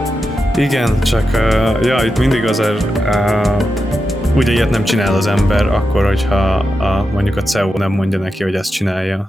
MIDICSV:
0, 0, Header, 1, 7, 480
1, 0, Start_track
1, 0, Tempo, 645161
1, 280, Time_signature, 4, 2, 24, 8
1, 6844, End_track
2, 0, Start_track
2, 0, Title_t, "Grand piano"
2, 0, Program_c, 0, 0
2, 0, Note_on_c, 0, 79, 109
2, 276, Note_on_c, 0, 77, 104
2, 294, Note_off_c, 0, 79, 0
2, 997, Note_on_c, 0, 74, 95
2, 1020, Note_off_c, 0, 77, 0
2, 1051, Note_off_c, 0, 74, 0
2, 1237, Note_on_c, 0, 72, 93
2, 1716, Note_on_c, 0, 75, 102
2, 1733, Note_off_c, 0, 72, 0
2, 2197, Note_on_c, 0, 74, 106
2, 2213, Note_off_c, 0, 75, 0
2, 2678, Note_on_c, 0, 72, 93
2, 2693, Note_off_c, 0, 74, 0
2, 2916, Note_on_c, 0, 74, 85
2, 2926, Note_off_c, 0, 72, 0
2, 3848, Note_off_c, 0, 74, 0
2, 4131, Note_on_c, 0, 72, 87
2, 6400, Note_off_c, 0, 72, 0
2, 6844, End_track
3, 0, Start_track
3, 0, Title_t, "Synth keys"
3, 0, Program_c, 1, 88
3, 0, Note_on_c, 1, 51, 99
3, 0, Note_on_c, 1, 58, 89
3, 0, Note_on_c, 1, 60, 83
3, 0, Note_on_c, 1, 62, 86
3, 0, Note_on_c, 1, 69, 103
3, 262, Note_off_c, 1, 51, 0
3, 265, Note_off_c, 1, 58, 0
3, 267, Note_off_c, 1, 60, 0
3, 270, Note_off_c, 1, 62, 0
3, 273, Note_off_c, 1, 69, 0
3, 979, Note_on_c, 1, 53, 73
3, 990, Note_on_c, 1, 57, 64
3, 1001, Note_on_c, 1, 60, 63
3, 1011, Note_on_c, 1, 63, 65
3, 1021, Note_on_c, 1, 67, 80
3, 1566, Note_off_c, 1, 53, 0
3, 1571, Note_off_c, 1, 57, 0
3, 1577, Note_off_c, 1, 60, 0
3, 1582, Note_off_c, 1, 63, 0
3, 1587, Note_off_c, 1, 67, 0
3, 1598, Note_on_c, 1, 53, 93
3, 1604, Note_on_c, 1, 57, 86
3, 1609, Note_on_c, 1, 60, 89
3, 1614, Note_on_c, 1, 63, 84
3, 1619, Note_on_c, 1, 72, 98
3, 1812, Note_off_c, 1, 53, 0
3, 1815, Note_off_c, 1, 57, 0
3, 1817, Note_off_c, 1, 60, 0
3, 1820, Note_off_c, 1, 63, 0
3, 1823, Note_off_c, 1, 72, 0
3, 1837, Note_on_c, 1, 53, 80
3, 1843, Note_on_c, 1, 57, 74
3, 1848, Note_on_c, 1, 60, 79
3, 1853, Note_on_c, 1, 63, 79
3, 1859, Note_on_c, 1, 67, 88
3, 1928, Note_off_c, 1, 53, 0
3, 1931, Note_off_c, 1, 57, 0
3, 1933, Note_off_c, 1, 60, 0
3, 1936, Note_off_c, 1, 63, 0
3, 1939, Note_off_c, 1, 67, 0
3, 2066, Note_on_c, 1, 53, 97
3, 2077, Note_on_c, 1, 58, 89
3, 2088, Note_on_c, 1, 60, 82
3, 2097, Note_on_c, 1, 62, 89
3, 2109, Note_on_c, 1, 67, 106
3, 2882, Note_off_c, 1, 53, 0
3, 2888, Note_off_c, 1, 58, 0
3, 2894, Note_off_c, 1, 60, 0
3, 2898, Note_off_c, 1, 62, 0
3, 2904, Note_off_c, 1, 67, 0
3, 2910, Note_on_c, 1, 53, 91
3, 2914, Note_on_c, 1, 58, 78
3, 2920, Note_on_c, 1, 60, 83
3, 2925, Note_on_c, 1, 62, 87
3, 2930, Note_on_c, 1, 67, 104
3, 3368, Note_off_c, 1, 53, 0
3, 3370, Note_off_c, 1, 58, 0
3, 3373, Note_off_c, 1, 60, 0
3, 3375, Note_off_c, 1, 62, 0
3, 3378, Note_off_c, 1, 67, 0
3, 3390, Note_on_c, 1, 53, 99
3, 3396, Note_on_c, 1, 58, 97
3, 3400, Note_on_c, 1, 60, 95
3, 3405, Note_on_c, 1, 62, 88
3, 3410, Note_on_c, 1, 68, 115
3, 3491, Note_off_c, 1, 53, 0
3, 3494, Note_off_c, 1, 58, 0
3, 3496, Note_off_c, 1, 60, 0
3, 3499, Note_off_c, 1, 62, 0
3, 3501, Note_off_c, 1, 68, 0
3, 3517, Note_on_c, 1, 53, 85
3, 3522, Note_on_c, 1, 58, 77
3, 3526, Note_on_c, 1, 60, 79
3, 3532, Note_on_c, 1, 62, 76
3, 3538, Note_on_c, 1, 68, 93
3, 3662, Note_off_c, 1, 53, 0
3, 3665, Note_off_c, 1, 58, 0
3, 3667, Note_off_c, 1, 60, 0
3, 3670, Note_off_c, 1, 62, 0
3, 3673, Note_off_c, 1, 68, 0
3, 3757, Note_on_c, 1, 53, 95
3, 3761, Note_on_c, 1, 58, 87
3, 3767, Note_on_c, 1, 60, 88
3, 3773, Note_on_c, 1, 62, 90
3, 3776, Note_on_c, 1, 70, 110
3, 4089, Note_on_c, 1, 51, 81
3, 4095, Note_off_c, 1, 58, 0
3, 4101, Note_off_c, 1, 53, 0
3, 4104, Note_on_c, 1, 58, 76
3, 4107, Note_off_c, 1, 60, 0
3, 4110, Note_off_c, 1, 62, 0
3, 4111, Note_off_c, 1, 70, 0
3, 4119, Note_on_c, 1, 60, 70
3, 4136, Note_on_c, 1, 62, 74
3, 4150, Note_on_c, 1, 67, 87
3, 6358, Note_off_c, 1, 51, 0
3, 6373, Note_off_c, 1, 58, 0
3, 6388, Note_off_c, 1, 60, 0
3, 6405, Note_off_c, 1, 62, 0
3, 6419, Note_off_c, 1, 67, 0
3, 6844, End_track
4, 0, Start_track
4, 0, Title_t, "String machine"
4, 0, Program_c, 2, 50
4, 0, Note_on_c, 2, 48, 71
4, 0, Note_on_c, 2, 58, 68
4, 0, Note_on_c, 2, 60, 69
4, 0, Note_on_c, 2, 69, 86
4, 251, Note_off_c, 2, 48, 0
4, 252, Note_off_c, 2, 58, 0
4, 262, Note_off_c, 2, 69, 0
4, 276, Note_on_c, 2, 57, 73
4, 277, Note_on_c, 2, 51, 82
4, 278, Note_on_c, 2, 65, 89
4, 2172, Note_off_c, 2, 60, 0
4, 2179, Note_off_c, 2, 51, 0
4, 2179, Note_off_c, 2, 57, 0
4, 2180, Note_off_c, 2, 65, 0
4, 2196, Note_on_c, 2, 65, 91
4, 2197, Note_on_c, 2, 50, 72
4, 2197, Note_on_c, 2, 58, 73
4, 2198, Note_on_c, 2, 56, 72
4, 4099, Note_off_c, 2, 50, 0
4, 4099, Note_off_c, 2, 58, 0
4, 4099, Note_off_c, 2, 65, 0
4, 4100, Note_off_c, 2, 56, 0
4, 4120, Note_on_c, 2, 58, 69
4, 4120, Note_on_c, 2, 60, 70
4, 4120, Note_on_c, 2, 67, 92
4, 4122, Note_on_c, 2, 51, 78
4, 6389, Note_off_c, 2, 58, 0
4, 6389, Note_off_c, 2, 60, 0
4, 6389, Note_off_c, 2, 67, 0
4, 6391, Note_off_c, 2, 51, 0
4, 6844, End_track
5, 0, Start_track
5, 0, Title_t, "Synth arpeggio sound"
5, 0, Program_c, 3, 84
5, 280, Note_on_c, 3, 57, 87
5, 509, Note_off_c, 3, 57, 0
5, 521, Note_on_c, 3, 63, 100
5, 749, Note_off_c, 3, 63, 0
5, 759, Note_on_c, 3, 57, 107
5, 977, Note_off_c, 3, 57, 0
5, 1720, Note_on_c, 3, 65, 103
5, 1937, Note_off_c, 3, 65, 0
5, 2199, Note_on_c, 3, 58, 82
5, 2428, Note_off_c, 3, 58, 0
5, 2440, Note_on_c, 3, 65, 104
5, 2669, Note_off_c, 3, 65, 0
5, 2679, Note_on_c, 3, 58, 100
5, 2897, Note_off_c, 3, 58, 0
5, 3640, Note_on_c, 3, 58, 105
5, 3857, Note_off_c, 3, 58, 0
5, 4120, Note_on_c, 3, 58, 91
5, 4343, Note_off_c, 3, 58, 0
5, 6844, End_track
6, 0, Start_track
6, 0, Title_t, "Upright bass"
6, 0, Program_c, 4, 32
6, 0, Note_on_c, 4, 36, 102
6, 88, Note_off_c, 4, 36, 0
6, 167, Note_on_c, 4, 39, 85
6, 237, Note_off_c, 4, 39, 0
6, 280, Note_on_c, 4, 29, 97
6, 358, Note_off_c, 4, 29, 0
6, 646, Note_on_c, 4, 29, 105
6, 1170, Note_off_c, 4, 29, 0
6, 1479, Note_on_c, 4, 36, 89
6, 1558, Note_off_c, 4, 36, 0
6, 1607, Note_on_c, 4, 29, 88
6, 1677, Note_off_c, 4, 29, 0
6, 2087, Note_on_c, 4, 34, 95
6, 2489, Note_off_c, 4, 34, 0
6, 2568, Note_on_c, 4, 34, 102
6, 3091, Note_off_c, 4, 34, 0
6, 3157, Note_on_c, 4, 38, 83
6, 3401, Note_on_c, 4, 32, 90
6, 3412, Note_off_c, 4, 38, 0
6, 3478, Note_off_c, 4, 32, 0
6, 3766, Note_on_c, 4, 41, 93
6, 3836, Note_off_c, 4, 41, 0
6, 4005, Note_on_c, 4, 29, 93
6, 4076, Note_off_c, 4, 29, 0
6, 4121, Note_on_c, 4, 36, 98
6, 5531, Note_off_c, 4, 36, 0
6, 6844, End_track
7, 0, Start_track
7, 0, Title_t, "Drums"
7, 43, Note_on_c, 9, 69, 84
7, 118, Note_off_c, 9, 69, 0
7, 170, Note_on_c, 9, 42, 55
7, 170, Note_on_c, 9, 69, 32
7, 174, Note_on_c, 9, 60, 51
7, 245, Note_off_c, 9, 42, 0
7, 245, Note_off_c, 9, 69, 0
7, 249, Note_off_c, 9, 60, 0
7, 281, Note_on_c, 9, 36, 109
7, 284, Note_on_c, 9, 69, 45
7, 355, Note_off_c, 9, 36, 0
7, 358, Note_off_c, 9, 69, 0
7, 404, Note_on_c, 9, 63, 92
7, 407, Note_on_c, 9, 60, 82
7, 409, Note_on_c, 9, 42, 46
7, 409, Note_on_c, 9, 69, 21
7, 479, Note_off_c, 9, 63, 0
7, 481, Note_off_c, 9, 60, 0
7, 483, Note_off_c, 9, 42, 0
7, 483, Note_off_c, 9, 69, 0
7, 522, Note_on_c, 9, 69, 76
7, 596, Note_off_c, 9, 69, 0
7, 643, Note_on_c, 9, 63, 67
7, 648, Note_on_c, 9, 42, 61
7, 648, Note_on_c, 9, 69, 33
7, 717, Note_off_c, 9, 63, 0
7, 722, Note_off_c, 9, 42, 0
7, 723, Note_off_c, 9, 69, 0
7, 761, Note_on_c, 9, 37, 103
7, 761, Note_on_c, 9, 60, 50
7, 761, Note_on_c, 9, 69, 44
7, 836, Note_off_c, 9, 37, 0
7, 836, Note_off_c, 9, 60, 0
7, 836, Note_off_c, 9, 69, 0
7, 889, Note_on_c, 9, 69, 20
7, 963, Note_off_c, 9, 69, 0
7, 1000, Note_on_c, 9, 69, 73
7, 1001, Note_on_c, 9, 60, 79
7, 1075, Note_off_c, 9, 69, 0
7, 1076, Note_off_c, 9, 60, 0
7, 1127, Note_on_c, 9, 42, 52
7, 1127, Note_on_c, 9, 69, 29
7, 1201, Note_off_c, 9, 42, 0
7, 1201, Note_off_c, 9, 69, 0
7, 1240, Note_on_c, 9, 69, 40
7, 1241, Note_on_c, 9, 36, 57
7, 1314, Note_off_c, 9, 69, 0
7, 1315, Note_off_c, 9, 36, 0
7, 1367, Note_on_c, 9, 42, 32
7, 1368, Note_on_c, 9, 69, 20
7, 1370, Note_on_c, 9, 60, 58
7, 1442, Note_off_c, 9, 42, 0
7, 1442, Note_off_c, 9, 69, 0
7, 1444, Note_off_c, 9, 60, 0
7, 1479, Note_on_c, 9, 69, 76
7, 1554, Note_off_c, 9, 69, 0
7, 1607, Note_on_c, 9, 36, 104
7, 1607, Note_on_c, 9, 42, 57
7, 1607, Note_on_c, 9, 69, 31
7, 1611, Note_on_c, 9, 60, 75
7, 1682, Note_off_c, 9, 36, 0
7, 1682, Note_off_c, 9, 42, 0
7, 1682, Note_off_c, 9, 69, 0
7, 1685, Note_off_c, 9, 60, 0
7, 1720, Note_on_c, 9, 37, 105
7, 1721, Note_on_c, 9, 69, 47
7, 1795, Note_off_c, 9, 37, 0
7, 1795, Note_off_c, 9, 69, 0
7, 1847, Note_on_c, 9, 42, 45
7, 1848, Note_on_c, 9, 69, 21
7, 1922, Note_off_c, 9, 42, 0
7, 1922, Note_off_c, 9, 69, 0
7, 1960, Note_on_c, 9, 69, 78
7, 1962, Note_on_c, 9, 60, 49
7, 2035, Note_off_c, 9, 69, 0
7, 2036, Note_off_c, 9, 60, 0
7, 2088, Note_on_c, 9, 42, 56
7, 2088, Note_on_c, 9, 69, 32
7, 2162, Note_off_c, 9, 42, 0
7, 2162, Note_off_c, 9, 69, 0
7, 2197, Note_on_c, 9, 60, 77
7, 2201, Note_on_c, 9, 36, 109
7, 2202, Note_on_c, 9, 69, 44
7, 2272, Note_off_c, 9, 60, 0
7, 2275, Note_off_c, 9, 36, 0
7, 2277, Note_off_c, 9, 69, 0
7, 2323, Note_on_c, 9, 63, 82
7, 2329, Note_on_c, 9, 42, 48
7, 2329, Note_on_c, 9, 69, 21
7, 2397, Note_off_c, 9, 63, 0
7, 2403, Note_off_c, 9, 42, 0
7, 2404, Note_off_c, 9, 69, 0
7, 2441, Note_on_c, 9, 69, 76
7, 2515, Note_off_c, 9, 69, 0
7, 2561, Note_on_c, 9, 60, 59
7, 2568, Note_on_c, 9, 42, 59
7, 2568, Note_on_c, 9, 63, 67
7, 2568, Note_on_c, 9, 69, 32
7, 2636, Note_off_c, 9, 60, 0
7, 2642, Note_off_c, 9, 42, 0
7, 2642, Note_off_c, 9, 69, 0
7, 2643, Note_off_c, 9, 63, 0
7, 2681, Note_on_c, 9, 37, 109
7, 2681, Note_on_c, 9, 69, 47
7, 2755, Note_off_c, 9, 37, 0
7, 2756, Note_off_c, 9, 69, 0
7, 2803, Note_on_c, 9, 60, 82
7, 2808, Note_on_c, 9, 42, 35
7, 2808, Note_on_c, 9, 69, 21
7, 2877, Note_off_c, 9, 60, 0
7, 2882, Note_off_c, 9, 42, 0
7, 2882, Note_off_c, 9, 69, 0
7, 2911, Note_on_c, 9, 64, 84
7, 2920, Note_on_c, 9, 36, 55
7, 2922, Note_on_c, 9, 69, 77
7, 2985, Note_off_c, 9, 64, 0
7, 2995, Note_off_c, 9, 36, 0
7, 2996, Note_off_c, 9, 69, 0
7, 3042, Note_on_c, 9, 63, 72
7, 3048, Note_on_c, 9, 42, 55
7, 3048, Note_on_c, 9, 69, 32
7, 3116, Note_off_c, 9, 63, 0
7, 3122, Note_off_c, 9, 42, 0
7, 3122, Note_off_c, 9, 69, 0
7, 3154, Note_on_c, 9, 60, 61
7, 3161, Note_on_c, 9, 69, 37
7, 3228, Note_off_c, 9, 60, 0
7, 3235, Note_off_c, 9, 69, 0
7, 3289, Note_on_c, 9, 42, 30
7, 3289, Note_on_c, 9, 69, 20
7, 3363, Note_off_c, 9, 42, 0
7, 3363, Note_off_c, 9, 69, 0
7, 3396, Note_on_c, 9, 60, 84
7, 3400, Note_on_c, 9, 36, 101
7, 3402, Note_on_c, 9, 69, 77
7, 3471, Note_off_c, 9, 60, 0
7, 3475, Note_off_c, 9, 36, 0
7, 3476, Note_off_c, 9, 69, 0
7, 3528, Note_on_c, 9, 42, 56
7, 3528, Note_on_c, 9, 69, 32
7, 3602, Note_off_c, 9, 42, 0
7, 3602, Note_off_c, 9, 69, 0
7, 3642, Note_on_c, 9, 37, 108
7, 3642, Note_on_c, 9, 69, 47
7, 3716, Note_off_c, 9, 37, 0
7, 3716, Note_off_c, 9, 69, 0
7, 3763, Note_on_c, 9, 60, 55
7, 3770, Note_on_c, 9, 42, 45
7, 3770, Note_on_c, 9, 69, 20
7, 3838, Note_off_c, 9, 60, 0
7, 3844, Note_off_c, 9, 42, 0
7, 3844, Note_off_c, 9, 69, 0
7, 3881, Note_on_c, 9, 69, 82
7, 3956, Note_off_c, 9, 69, 0
7, 3997, Note_on_c, 9, 60, 91
7, 4008, Note_on_c, 9, 42, 60
7, 4008, Note_on_c, 9, 69, 34
7, 4072, Note_off_c, 9, 60, 0
7, 4082, Note_off_c, 9, 42, 0
7, 4082, Note_off_c, 9, 69, 0
7, 4121, Note_on_c, 9, 36, 100
7, 4121, Note_on_c, 9, 43, 103
7, 4195, Note_off_c, 9, 36, 0
7, 4196, Note_off_c, 9, 43, 0
7, 6844, End_track
0, 0, End_of_file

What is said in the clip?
Igen, csak ja, itt mindig az a, uh, ugye ilyet nem csinál az ember, akkor, hogyha a, mondjuk a CEO nem mondja neki, hogy ezt csinálja.